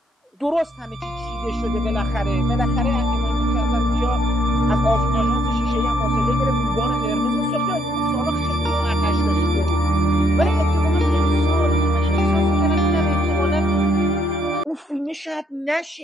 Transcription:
0.41 sub bass A#1, ambient pad C3, synth texture D6
0.80 ambient pad A#3
0.97 ambient pad D4
1.02 clean electric guitar F4
1.74 ambient pad A5
7.46 sub bass D#2, ambient pad D#3
7.76 ambient pad F4
7.91 ambient pad G3
8.65 clean electric guitar A#4
10.42 clean electric guitar A4
11.01 clean electric guitar A#4
12.18 clean electric guitar G4
12.78 clean electric guitar F4
14.54 sub bass D2, ambient pad C3, synth drone G3

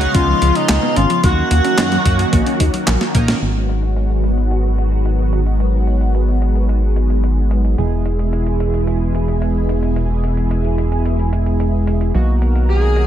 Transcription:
Already playing: analog synth pad C#3 G#3 F5, analog polysynth G#3 B3 C#4 D#4, tenor saxophone F#4, digital synth lead F#4
0.01 synth arpeggio sound B3, closed hi-hat
0.15 analog synth bass C#2, synth arpeggio sound C#4, tenor saxophone F4, digital synth lead F4, kick, closed hi-hat
0.28 synth arpeggio sound F3
0.42 analog synth bass C#2, synth arpeggio sound F3, analog polysynth G#3 B3 C#4 F4, closed hi-hat
0.55 tenor saxophone D#4, digital synth lead D#4, closed hi-hat
0.69 analog synth bass C#2, synth arpeggio sound G#3, snare, clap, closed hi-hat
0.83 synth arpeggio sound B3
0.96 analog synth bass G#1, synth arpeggio sound C#4, tenor saxophone F4, digital synth lead F4, closed hi-hat
1.10 synth arpeggio sound F3, closed hi-hat
1.24 analog synth bass D#2, analog synth pad D#3 F#3 A#3 C#4 F#4, synth arpeggio sound F#3, analog polysynth A#3 C#4 D#4 F#4, tenor saxophone F#4, digital synth lead F#4, kick, closed hi-hat
1.51 analog synth bass D#2, synth arpeggio sound A#3, closed hi-hat
1.65 synth arpeggio sound C#4, closed hi-hat
1.78 analog synth bass F#2, synth arpeggio sound D#4, snare, clap, closed hi-hat
1.92 synth arpeggio sound F#3, closed hi-hat
2.05 analog synth bass F#2, synth arpeggio sound F#3, analog polysynth A#3 C#4 D#4 F#4, kick, closed hi-hat
2.19 closed hi-hat
2.33 analog synth bass A#1, synth arpeggio sound A#3, kick, closed hi-hat
2.46 synth arpeggio sound C#4, closed hi-hat
2.60 analog synth bass D#2, synth arpeggio sound D#4, kick, closed hi-hat
2.74 synth arpeggio sound F#3, closed hi-hat
2.87 analog synth bass A#1, synth arpeggio sound F#3, snare, clap, closed hi-hat
3.01 snare
3.15 analog synth bass A#1, analog polysynth A#3 C#4 D#4 A#4, synth arpeggio sound A#3, kick, closed hi-hat
3.28 synth arpeggio sound C#4, snare, closed hi-hat
3.42 analog synth bass G#1, analog synth pad D#3 F#3 G#3 B3 F#4, analog polysynth G#3 B3 D#4 F#4, closed hi-hat
3.69 closed hi-hat
3.83 closed hi-hat
3.96 closed hi-hat
4.10 closed hi-hat
4.24 closed hi-hat
4.37 closed hi-hat
4.51 closed hi-hat
4.78 closed hi-hat
4.92 closed hi-hat
5.06 closed hi-hat
5.33 closed hi-hat
5.46 closed hi-hat
5.60 closed hi-hat
5.87 closed hi-hat
6.01 closed hi-hat
6.15 closed hi-hat
6.28 closed hi-hat
6.42 closed hi-hat
6.56 closed hi-hat
6.69 closed hi-hat
6.96 closed hi-hat
7.10 closed hi-hat
7.24 closed hi-hat
7.51 closed hi-hat
7.65 closed hi-hat
7.78 analog synth bass E1, analog synth pad B2 E3 E4 G#4, analog polysynth G#3 B3 E4 G#4, closed hi-hat
8.06 closed hi-hat
8.19 closed hi-hat
8.33 closed hi-hat
8.47 closed hi-hat
8.60 closed hi-hat
8.74 closed hi-hat
8.87 closed hi-hat
9.15 closed hi-hat
9.28 closed hi-hat
9.42 closed hi-hat
9.69 closed hi-hat
9.83 closed hi-hat
9.96 closed hi-hat
10.24 closed hi-hat
10.37 closed hi-hat
10.51 closed hi-hat
10.65 closed hi-hat
10.78 closed hi-hat
10.92 closed hi-hat
11.05 closed hi-hat
11.19 closed hi-hat
11.33 closed hi-hat
11.46 closed hi-hat
11.60 closed hi-hat
11.87 closed hi-hat
12.01 closed hi-hat
12.15 analog synth bass B1, analog synth pad D#3 F#3 F#4 A#4, analog polysynth A#3 B3 D#4 F#4, closed hi-hat
12.42 closed hi-hat
12.55 closed hi-hat
12.69 digital synth lead G#4, tenor saxophone G#4, closed hi-hat
12.83 closed hi-hat
12.96 closed hi-hat

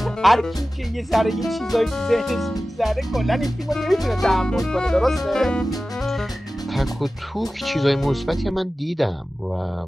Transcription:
Already playing: upright bass B1, tenor saxophone G#3
0.14 tenor saxophone A3, muted upright bass stroke
0.25 upright bass E2, tenor saxophone A#3, brush sweep, snare
0.43 tenor saxophone E3
0.54 upright bass C#2, snare, hi-hat pedal
0.71 snare
0.82 upright bass D#2, brush sweep, snare
1.11 upright bass E2, vibraphone F#3 G#3 B3 D#4 E4, snare, hi-hat pedal
1.29 snare
1.40 upright bass C#2, brush sweep, snare
1.44 tenor saxophone E4
1.60 tenor saxophone F#4
1.69 upright bass G#2, tenor saxophone D#4, snare, hi-hat pedal
1.86 kick, ride
1.91 tenor saxophone C#4
1.97 upright bass F#2, brush sweep
2.15 muted upright bass stroke
2.26 upright bass E2, vibraphone F#3 G#3 A#3 C#4 E4, snare, hi-hat pedal
2.55 upright bass D#2, brush sweep, snare
2.84 upright bass C#2, snare, hi-hat pedal
3.01 vibraphone F#3 A#3 B3 C#4 D#4, snare
3.12 upright bass B1, brush sweep, snare
3.41 upright bass A#1, snare, hi-hat pedal
3.59 snare
3.70 upright bass G#1, brush sweep, snare
3.74 tenor saxophone D#4
3.81 snare
3.90 tenor saxophone E4, snare
3.99 upright bass F#1, snare, hi-hat pedal
4.03 tenor saxophone F#4
4.10 snare
4.17 vibraphone F#3 G#3 A#3 C4 D#4, snare
4.19 tenor saxophone G4, snare
4.27 upright bass G#1, brush sweep, snare
4.34 tenor saxophone F#4
4.52 tenor saxophone A#3
4.57 upright bass A#1, snare, hi-hat pedal
4.62 tenor saxophone D#4
4.77 tenor saxophone F#4
4.85 upright bass C#2, brush sweep, snare
4.89 tenor saxophone E4
5.07 tenor saxophone D#4
5.13 upright bass D#2, tenor saxophone C#4, snare, hi-hat pedal
5.31 vibraphone G#3 B3 C#4 D#4 E4, tenor saxophone C4, muted upright bass stroke, snare
5.43 upright bass E2, tenor saxophone B3, brush sweep, snare
5.60 tenor saxophone D#3, kick
5.71 upright bass G#2, tenor saxophone G#3, snare, hi-hat pedal
5.89 tenor saxophone B3, snare
6.00 upright bass A#2, tenor saxophone C#4, brush sweep, snare
6.18 tenor saxophone G#3, kick
6.28 upright bass G#2, snare, hi-hat pedal
6.46 vibraphone G3 A#3 C#4 D#4, snare
6.57 upright bass G2, brush sweep, snare
6.75 snare
6.86 upright bass A#2, snare, hi-hat pedal
7.04 snare
7.14 upright bass D#2, brush sweep, snare
7.43 upright bass C#2, snare, hi-hat pedal
7.61 tenor saxophone C#4, snare, ride
7.72 upright bass A#1, brush sweep
8.01 upright bass G#1, vibraphone F#3 A#3 C#4 F4, tenor saxophone A#3, snare, hi-hat pedal
8.19 snare
8.30 upright bass F#1, vibraphone G#3 A#3 C#4 E4, brush sweep, snare

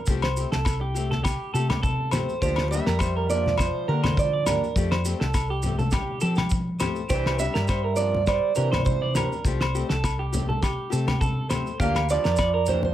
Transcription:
0.06 fingered electric bass C2, nylon-string guitar F3 A3, kick, maracas
0.10 nylon-string guitar C4 G4
0.22 clean electric guitar C5, snare, low agogo
0.37 nylon-string guitar A3 C4 G4, maracas
0.52 fingered electric bass C2, clean electric guitar A4, snare, maracas
0.65 kick, snare, low agogo, maracas
0.81 clean electric guitar G4
0.94 nylon-string guitar A3 C4 G4, maracas
1.11 clean electric guitar A4, snare, high conga
1.24 clean electric guitar G4, kick, snare, low agogo, maracas
1.54 fingered electric bass C3, nylon-string guitar G4, clean electric guitar A4, muted nylon-string guitar stroke, maracas
1.58 nylon-string guitar A3
1.70 clean electric guitar G4, snare, high conga, low conga, low agogo
1.83 clean electric guitar A4, kick, high conga, maracas
2.11 nylon-string guitar C4 G4, clean electric guitar C5, snare, low conga, low agogo, maracas
2.17 nylon-string guitar A3
2.29 maracas
2.41 fingered electric bass D2, nylon-string guitar F3 A#3 D4 G4, trombone F3, clean electric guitar G4, steel-string acoustic guitar C5, kick, maracas
2.56 snare, low agogo
2.71 trombone G3, nylon-string guitar A#3 D4 G4, steel-string acoustic guitar E5, maracas
2.86 fingered electric bass F2, clean electric guitar A#4, snare, maracas
2.99 clean electric guitar C5, kick, snare, low agogo, maracas
3.17 clean electric guitar A#4
3.29 trombone F3, nylon-string guitar A#3 D4 G4, steel-string acoustic guitar D5, maracas
3.46 snare, high conga
3.58 trombone F3, clean electric guitar C5, steel-string acoustic guitar C5, kick, snare, low agogo, maracas
3.88 fingered electric bass D3, trombone D3, nylon-string guitar A#3 D4 G4, clean electric guitar A#4, steel-string acoustic guitar A#4
4.03 clean electric guitar C5, snare, high conga, low conga, low agogo
4.17 trombone F3, steel-string acoustic guitar D5, kick, high conga, maracas
4.33 clean electric guitar D5
4.46 nylon-string guitar A#3 D4 G4, clean electric guitar A#4, snare, low conga, low agogo, maracas
4.64 maracas
4.76 fingered electric bass F2, nylon-string guitar F3 A3 C4 G4, kick, maracas
4.91 clean electric guitar C5, snare, low agogo
5.05 nylon-string guitar A3 C4 G4, maracas
5.20 fingered electric bass C2, clean electric guitar A4, snare
5.34 kick, snare, low agogo, maracas
5.50 clean electric guitar G4
5.63 nylon-string guitar C4 G4, low conga, maracas
5.67 nylon-string guitar A3
5.79 clean electric guitar A4, high conga, maracas
5.91 clean electric guitar G4, kick, snare, high conga, low agogo, maracas
6.21 fingered electric bass F3, nylon-string guitar C4 G4, clean electric guitar A4, muted nylon-string guitar stroke, maracas
6.36 clean electric guitar G4, snare, high conga, low agogo, maracas
6.50 kick, high conga, maracas
6.80 nylon-string guitar C4 G4, clean electric guitar C5, snare, low conga, low agogo, maracas
6.85 nylon-string guitar A3
6.96 maracas
7.09 fingered electric bass C2, nylon-string guitar E3 C4 D4 G4, trombone E3, clean electric guitar G4, steel-string acoustic guitar C5, kick, maracas
7.26 snare, low agogo
7.38 trombone G3, nylon-string guitar C4 D4 G4, steel-string acoustic guitar E5, maracas
7.54 fingered electric bass G2, clean electric guitar A#4, snare, maracas
7.67 clean electric guitar C5, kick, snare, low agogo, maracas
7.84 clean electric guitar A#4
7.96 trombone F3, nylon-string guitar D4 G4, steel-string acoustic guitar D5, maracas
8.01 nylon-string guitar C4
8.15 high conga
8.26 trombone G3, clean electric guitar C5, steel-string acoustic guitar D5, kick, snare, low agogo, maracas
8.55 fingered electric bass C3, trombone E3, nylon-string guitar D4 G4, clean electric guitar A#4, steel-string acoustic guitar C5, maracas
8.60 nylon-string guitar C4
8.72 clean electric guitar C5, snare, high conga, low conga, low agogo
8.85 trombone E3, steel-string acoustic guitar C5, kick, high conga, maracas
9.02 clean electric guitar D5
9.15 nylon-string guitar D4 G4, clean electric guitar A#4, snare, low conga, low agogo, maracas
9.19 nylon-string guitar C4
9.32 maracas
9.45 fingered electric bass C2, nylon-string guitar F3 A3 C4 G4, kick, maracas
9.61 clean electric guitar C5, snare, low agogo
9.75 nylon-string guitar A3 C4 G4, maracas
9.89 fingered electric bass C2, clean electric guitar A4, snare, maracas
10.04 kick, snare, low agogo, maracas
10.19 clean electric guitar G4
10.32 nylon-string guitar A3 C4 G4, low conga, maracas
10.49 clean electric guitar A4, high conga
10.63 clean electric guitar G4, kick, snare, low agogo, maracas
10.90 fingered electric bass C3, nylon-string guitar A3 C4 G4, clean electric guitar A4, maracas
11.08 clean electric guitar G4, snare, high conga, low conga, low agogo
11.21 clean electric guitar A4, kick, high conga, maracas
11.50 nylon-string guitar A3 C4 G4, clean electric guitar C5, snare, low conga, low agogo, maracas
11.67 maracas
11.80 fingered electric bass D2, nylon-string guitar F3 A#3 D4 G4, trombone A#3, clean electric guitar G4, steel-string acoustic guitar F5, kick, maracas
11.95 snare, low agogo
12.09 trombone F3, nylon-string guitar D4 G4, steel-string acoustic guitar D5, maracas
12.24 fingered electric bass F2, clean electric guitar A#4, snare, maracas
12.36 clean electric guitar D5, kick, snare, low agogo, maracas
12.54 clean electric guitar A#4
12.66 nylon-string guitar G4, steel-string acoustic guitar C5, low conga, maracas
12.71 trombone E3, nylon-string guitar A#3 D4
12.83 steel-string acoustic guitar C5, high conga
12.88 trombone F3

